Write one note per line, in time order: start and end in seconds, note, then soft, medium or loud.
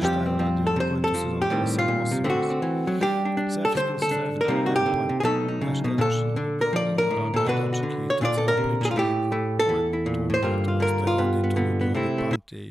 0.01 1.49 F2 medium
0.01 0.38 F3 soft
0.01 1.50 G3 soft
0.01 0.25 C4 soft
0.01 0.65 G4 medium
0.26 0.40 C4 soft
0.39 1.13 F3 medium
0.39 1.50 C4 soft
0.67 0.80 A4 medium
0.76 1.14 C3 medium
0.80 0.94 C5 medium
1.04 1.39 A4 medium
1.14 1.50 F3 medium
1.42 1.77 G4 medium
1.50 1.88 A2 medium
1.50 2.24 D#3 soft
1.50 2.24 G3 soft
1.50 2.24 C4 medium
1.79 2.27 F4 medium
1.88 2.11 A#2 medium
2.11 2.25 C3 medium
2.24 2.62 D3 medium
2.24 2.98 A3 medium
2.24 2.49 C4 soft
2.30 3.02 F#4 medium
2.50 2.99 C4 soft
2.62 2.86 E3 medium
2.87 3.00 F#3 medium
3.01 4.48 G3 medium
3.01 3.24 D4 soft
3.01 3.99 G4 medium
3.25 3.36 D4 soft
3.37 4.10 D4 medium
3.65 3.72 A4 loud
3.75 4.47 D3 medium
3.75 3.99 C5 loud
4.02 4.37 A4 loud
4.11 4.47 D4 medium
4.41 4.66 A#4 medium
4.48 5.08 C3 medium
4.48 4.85 G3 soft
4.48 5.22 A#3 soft
4.48 5.22 D#4 soft
4.66 4.74 F#4 medium
4.76 5.19 G4 loud
4.86 5.10 D3 medium
5.09 5.23 C3 medium
5.20 5.60 B2 medium
5.20 5.96 F#3 medium
5.20 5.24 G#4 medium
5.25 5.99 A3 soft
5.25 5.47 D#4 medium
5.25 5.98 A4 loud
5.48 5.97 D#4 soft
5.61 5.84 C#3 medium
5.84 5.98 B2 medium
5.98 6.35 A#2 medium
5.98 6.35 D3 soft
5.98 6.37 D4 soft
5.98 6.97 A4 loud
6.36 7.46 D3 medium
6.36 7.46 D4 soft
6.61 6.73 A#4 loud
6.73 7.09 F3 medium
6.73 6.98 D5 loud
6.98 7.48 A#4 loud
7.10 7.33 A2 medium
7.34 7.47 A#2 medium
7.34 7.48 A4 medium
7.46 7.83 B2 medium
7.46 7.82 D3 medium
7.46 8.20 D4 soft
7.46 7.71 F#4 medium
7.46 8.08 B4 medium
7.73 8.20 F#4 soft
7.83 8.20 D3 medium
8.10 8.17 C#5 loud
8.21 8.80 A#2 medium
8.21 8.95 D3 soft
8.21 8.94 D4 soft
8.21 8.37 F4 medium
8.21 8.46 D5 loud
8.38 8.45 A4 medium
8.48 8.97 A#4 loud
8.57 8.81 C3 medium
8.81 8.95 A#2 medium
8.85 8.90 G#4 medium
8.91 8.95 F4 medium
8.96 9.70 A2 medium
8.96 9.31 A3 soft
8.96 9.31 E4 medium
8.96 9.58 G4 loud
9.32 10.42 A3 medium
9.32 9.68 E4 soft
9.59 10.44 A4 loud
9.69 10.42 E2 medium
9.69 9.92 E4 soft
9.93 10.42 E4 soft
10.06 10.29 A#2 medium
10.30 10.43 A2 medium
10.34 10.82 C5 medium
10.43 11.16 G2 medium
10.43 10.79 D3 soft
10.43 11.17 A#3 soft
10.43 10.67 F4 soft
10.68 11.05 F4 soft
10.80 11.55 D3 medium
10.80 11.19 A#4 medium
11.07 11.94 F4 medium
11.18 11.91 G2 medium
11.18 11.42 B3 medium
11.44 11.55 B3 soft
11.56 11.93 D3 medium
11.56 11.80 B3 medium
11.81 11.92 B3 soft
11.95 12.30 C3 medium
11.95 12.17 A3 soft
11.95 12.36 C4 soft
11.95 12.32 E4 soft
12.18 12.36 A3 soft
12.31 12.36 C3 medium